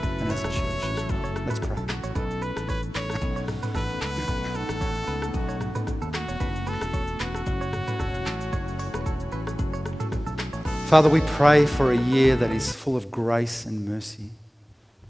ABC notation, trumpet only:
X:1
M:4/4
L:1/16
Q:"Swing 16ths" 1/4=113
K:Bmix
V:1 name="Trumpet"
B2 c6 A4 z2 F2 | A2 B2 B2 c4 z2 B2 B2- | B2 A6 F4 z2 F2- | F2 A4 F8- F2- |
F12 z4 | A2 A4 F4- F F A3 B |]